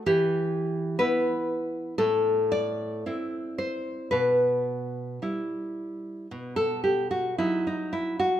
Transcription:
\new Staff \with { instrumentName = "Nylon-string guitar" } { \time 4/4 \key e \minor \tempo 4 = 56 << { g'4 b'4 a'8 d''4 c''8 | b'2~ b'16 a'16 g'16 fis'16 e'16 dis'16 e'16 fis'16 | } \\ { e4 <b e'>4 a,4 <c' e'>4 | b,4 <g e'>4 b,4 <fis dis'>4 | } >> }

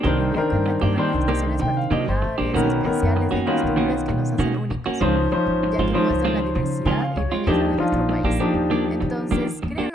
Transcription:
<<
  \new Staff \with { instrumentName = "Grand piano" } { \time 4/4 \key c \dorian \tempo 4 = 97 << { r2 r8 g''16 f''16 ees''16 c''8. | r1 | r2. aes''16 f''16 des''8 | r1 | } \\ { <ees c' d' bes'>8 <ees c' d' bes'>4 <ees c' d' c''>4. r4 | <dis b cis' ais'>8 <dis b cis' ais'>4 <dis b cis' f'>4. r4 | <f des' ees' c''>8 <f des' ees' c''>4 <f des' ees' c''>4. r4 | <f d' ees' g'>8 <f d' ees' f'>4 <f d' ees' g'>4. r4 | } >> }
  \new Staff \with { instrumentName = "Clean electric guitar" } { \time 4/4 \key c \dorian <ees bes d' g'>16 r4 <bes d' g'>16 <ees bes d' g'>16 r16 <ees bes d' g'>16 r8. <ees bes d' g'>16 r8 <bes d' g'>16 | <dis ais cis' fis'>16 r4 <ais cis' fis'>16 <dis ais cis' fis'>16 r16 <dis ais cis' fis'>16 r8. <dis ais cis' fis'>16 r8 <ais cis' fis'>16 | <ees aes c' f'>16 r4 <aes c' f'>16 <ees aes c' f'>16 r16 <ees aes c' f'>16 r8. <ees aes c' f'>16 r8 <aes c' f'>16 | <f bes d' g'>16 r4 <bes d' g'>16 <f bes d' g'>16 r16 <f bes d' g'>16 r8. <f bes d' g'>16 r8 <bes d' g'>16 | }
  \new Staff \with { instrumentName = "Upright bass" } { \clef bass \time 4/4 \key c \dorian c,8 r16 g,8 g,16 r16 c,8. c8 c16 g,,16 a,,16 bes,,16 | b,,8 r16 fis,8 fis,16 r16 b,,8. b,8 b,8 b,,16 r16 | des,8 r16 aes,,8 aes,,16 r16 des,8. des8 des8 des,16 r16 | ees,8 r16 bes,,8 bes,,16 r16 ees,8. ees8 ees8 ees,16 r16 | }
>>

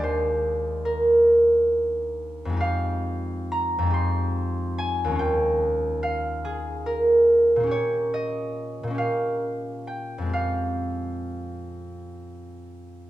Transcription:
<<
  \new Staff \with { instrumentName = "Harp" } { \time 6/8 \key f \minor \tempo 4. = 46 <c'' f'' g''>4 bes'2 | f''4 bes''8 c'''4 aes''8 | g''4 f''8 aes'8 bes'4 | des''8 ees''4 f''4 g''8 |
f''2. | }
  \new Staff \with { instrumentName = "Harp" } { \time 6/8 \key f \minor <ees, f aes d' g' bes'>2. | <f, aes ees' g'>4. <f, aes ees' g'>4. | <ees, aes des' f'>2. | <bes, bes des' g'>4. <bes, bes des' g'>4. |
<f, aes c' g'>2. | }
>>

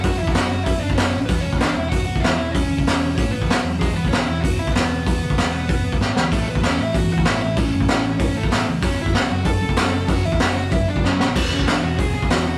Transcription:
<<
  \new Staff \with { instrumentName = "Lead electric guitar" } { \time 4/4 \key e \mixolydian \tempo 4 = 191 <fis' fis''>8 <e' e''>8 <fis' fis''>8 <fis' fis''>8 <e' e''>8 <d' d''>8 <cis' cis''>8. r16 | <b b'>8 <cis' cis''>8 <d' d''>8 <e' e''>8 <fis' fis''>8 <fis' fis''>8 <e' e''>8 <e' e''>8 | <cis' cis''>2 <cis' cis''>8 <b b'>4 r8 | <gis gis'>8 <b b'>8 <cis' cis''>8 <e' e''>8 <fis' fis''>8 <e' e''>8 <b b'>4~ |
<b b'>2. r4 | <a a'>8 <b b'>8 <cis' cis''>8 <e' e''>8 <fis' fis''>8 <fis' fis''>8 <e' e''>8 <e' e''>8 | <cis' cis''>2 <cis' cis''>8 <a a'>4 r8 | <cis' cis''>8 <e' e''>8 <fis' fis''>8 <fis' fis''>8 <a' a''>2 |
<fis' fis''>8 <e' e''>8 <fis' fis''>8 <fis' fis''>8 <e' e''>8 <d' d''>8 <cis' cis''>8. r16 | <b b'>8 <cis' cis''>8 <d' d''>8 <fis' fis''>8 <gis' gis''>8 <gis' gis''>8 <fis' fis''>8 <fis' fis''>8 | }
  \new Staff \with { instrumentName = "Distorted electric guitar" } { \clef bass \time 4/4 \key e \mixolydian <fis, cis fis>8 <fis, cis>8 <fis, cis fis>8 <fis, cis>8 <fis, cis>8 <fis, cis>8 <fis, cis fis>8 <fis, cis>8 | <e, b, e>8 <e, b,>8 <e, b, e>8 <e, b,>8 <e, b,>8 <e, b,>8 <e, b, e>8 <e, b,>8 | <e, b, e>8 <e, b,>8 <e, b, e>8 <e, b,>8 <a, e a>8 <a, e>8 <b, fis b>8 <b, fis>8 | <e, b, e>8 <e, b,>8 <e, b, e>8 <e, b,>8 <e, b,>8 <e, b,>8 <e, b, e>8 <e, b,>8 |
<e, b, e>8 <e, b,>8 <e, b, e>8 <e, b,>8 <e, b,>8 <e, b,>8 <a, e a>8 <a, e>8 | <a, e a>8 <a, e>8 <a, e a>8 <a, e>8 <a, e>8 <a, e>8 <a, e a>8 <a, e>8 | <a, e a>8 <a, e>8 <a, e a>8 <a, e>8 <a, e>8 <a, e>8 <a, e a>8 <a, e>8 | <fis, cis fis>8 <fis, cis>8 <fis, cis fis>8 <fis, cis>8 <fis, cis>8 <fis, cis>8 <fis, cis fis>8 <fis, cis>8 |
<fis, cis fis>8 <fis, cis>8 <fis, cis fis>8 <fis, cis>8 <fis, cis>8 <fis, cis>8 <fis, cis fis>8 <fis, cis>8 | <e, b, e>8 <e, b,>8 <e, b, e>8 <e, b,>8 <e, b,>8 <e, b,>8 <e, b, e>8 <e, b,>8 | }
  \new Staff \with { instrumentName = "Distorted electric guitar" } { \clef bass \time 4/4 \key e \mixolydian r1 | r1 | r1 | r1 |
r1 | <a, e a>8 <a, e>8 <a, e a>8 <a, e>8 <a, e>8 <a, e>8 <a, e a>8 <a, e>8 | <a, e a>8 <a, e>8 <a, e a>8 <a, e>8 <a, e>8 <a, e>8 <a, e a>8 <a, e>8 | <fis, cis fis>8 <fis, cis>8 <fis, cis fis>8 <fis, cis>8 <fis, cis>8 <fis, cis>8 <fis, cis fis>8 <fis, cis>8 |
<fis, cis fis>8 <fis, cis>8 <fis, cis fis>8 <fis, cis>8 <fis, cis>8 <fis, cis>8 <fis, cis fis>8 <fis, cis>8 | <e, b, e>8 <e, b,>8 <e, b, e>8 <e, b,>8 <e, b,>8 <e, b,>8 <e, b, e>8 <e, b,>8 | }
  \new Staff \with { instrumentName = "Picked electric bass" } { \clef bass \time 4/4 \key e \mixolydian fis,,8 e,8 fis,,4 fis,,8 fis,,8 fis,,8 a,,8 | e,,8 e,,8 b,,8 e,8 e,,8 b,,8 e,,4 | e,,8 d,8 e,,4 a,,8 a,,8 b,,8 e,8 | e,,8 e,,8 b,,8 e,8 e,,8 b,,8 e,,4 |
e,,8 d,8 e,,4 e,,8 e,,8 a,,8 d,8 | a,,8 a,,8 e,8 a,8 a,,8 e,8 a,,4 | a,,8 fis,8 a,,4 a,,8 a,,8 a,,8 cis,8 | fis,,8 fis,,8 cis,8 fis,8 fis,,8 cis,8 fis,,4 |
fis,,8 e,8 fis,,4 fis,,8 fis,,8 fis,,8 a,,8 | e,,8 e,,8 b,,8 e,8 e,,8 b,,8 e,,4 | }
  \new DrumStaff \with { instrumentName = "Drums" } \drummode { \time 4/4 <hho bd>8. bd16 <hho sn>4 <hho bd>8. bd16 <hho sn>4 | <hho bd>8. bd16 <hho sn>4 <hho bd>8. bd16 <hho sn>4 | <hho bd>8. bd16 <hho sn>4 <hho bd>8. bd16 <hho sn>4 | <hho bd>8. bd16 <hho sn>4 <hho bd>8. bd16 <hho sn>4 |
<hho bd>8. bd16 <hho sn>4 <hho bd>8. bd16 sn8 sn8 | <hho bd>8. bd16 <hho sn>4 <hho bd>8. bd16 <hho sn>4 | <hho bd>8. bd16 <hho sn>4 <hho bd>8. bd16 <hho sn>4 | <hho bd>8. bd16 <hho sn>4 <hho bd>8. bd16 <hho sn>4 |
<hho bd>8. bd16 <hho sn>4 <hho bd>8. bd16 sn8 sn8 | <cymc hho bd>8. bd16 <hho sn>4 <hho bd>8. bd16 <hho sn>4 | }
>>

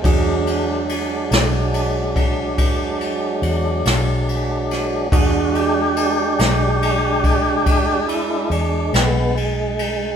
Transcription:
<<
  \new Staff \with { instrumentName = "Tine electric piano" } { \time 12/8 \key e \mixolydian \tempo 4. = 47 <d' fis' gis'>1. | <d' fis' gis'>1. | }
  \new Staff \with { instrumentName = "Tonewheel organ" } { \time 12/8 \key e \mixolydian r1. | r8 <fis' g'>2. e'8 d'8 b8 gis4 | }
  \new Staff \with { instrumentName = "Tonewheel organ" } { \time 12/8 \key e \mixolydian <fis gis d'>1. | <gis d' fis'>1. | }
  \new Staff \with { instrumentName = "Fingered electric bass" } { \clef bass \time 12/8 \key e \mixolydian e,4. b,,4. e,4 e,8 b,,4. | e,4. b,,4. e,4 e,8 b,,4. | }
  \new DrumStaff \with { instrumentName = "Drums" } \drummode { \time 12/8 <bd cymr>8 cymr8 cymr8 <cymr sn>8 cymr8 <bd cymr>8 <bd cymr>8 cymr8 cymr8 <cymr sn>8 cymr8 <cymr sn>8 | <bd cymr>8 cymr8 cymr8 <cymr sn>8 cymr8 <bd cymr>8 <bd cymr>8 cymr8 cymr8 <cymr sn>8 cymr8 cymr8 | }
>>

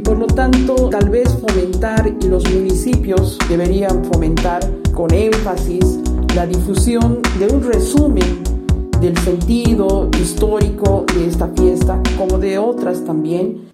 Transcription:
<<
  \new Staff \with { instrumentName = "Synth keys" } { \time 4/4 \key b \major \tempo 4 = 125 <ais cis' fis'>1 | <b dis' gis'>1 | <b e' g'>2~ <b e' g'>8 <b e' g'>4. | <b dis' fis'>1 |
<ais cis' fis'>1 | <b dis' gis'>2~ <b dis' gis'>8 <b dis' gis'>4. | <b dis' fis'>2~ <b dis' fis'>8 <b dis' fis'>4. | }
  \new Staff \with { instrumentName = "Analog synth bass" } { \clef bass \time 4/4 \key b \major ais,,16 r16 ais,,16 ais,,16 ais,,16 r16 ais,,16 r16 ais,,16 r16 ais,16 r16 ais,,16 r16 b,,16 r16 | gis,,16 r16 gis,,16 gis,,16 gis,,16 r16 gis,,16 r16 gis,,16 r16 gis,16 r16 gis,,16 r16 ais,,16 r16 | e,,16 r16 e,,16 e,,16 e,,16 r16 e,,16 r16 e,,16 r16 e,16 r16 e,,16 r16 fis,,16 r16 | b,,16 r16 b,,16 b,,16 b,,16 r16 b,,16 r16 b,,16 r16 b,16 r16 b,,16 r16 cis,16 r16 |
ais,,16 r16 ais,,16 ais,,16 ais,,16 r16 ais,,16 r16 ais,,16 r16 ais,16 r16 ais,,16 r16 b,,16 r16 | gis,,16 r16 gis,,16 gis,,16 gis,,16 r16 gis,,16 r16 gis,,16 r16 gis,16 r16 gis,,16 r16 ais,,16 r16 | b,,16 r16 b,,16 b,,16 b,,16 r16 b,,16 r2 r16 | }
  \new DrumStaff \with { instrumentName = "Drums" } \drummode { \time 4/4 hh8 <hh bd>8 <hh sn>8 hh8 <hh bd>8 <hh bd>8 <hc hh sn>8 hh8 | <hh bd>8 hh8 <hh sn>8 hh8 <hh bd>8 <hh bd>8 <hc hh sn>8 hh8 | hh8 <hh bd>8 <hh sn>8 hh8 <hh bd>8 <hh bd>8 <hc hh sn>8 hho8 | <hh bd>8 hh8 <hh sn>8 hh8 <hh bd>8 <hh bd>8 <hc hh sn>8 hh8 |
hh8 <hh bd>8 <hh sn>8 hh8 <hh bd>8 <hh bd>8 <hc hh sn>8 hh8 | <hh bd>8 hh8 <hh sn>8 hh8 <hh bd>8 <hh bd>8 <hc hh sn>8 hh8 | hh8 <hh bd>8 <hh sn>8 hh8 r4 r4 | }
>>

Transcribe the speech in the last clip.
por lo tanto, tal vez fomentar, y los municipios deberían fomentar con énfasis, la difusión de un resumen del sentido histórico de esta fiesta, como de otras también,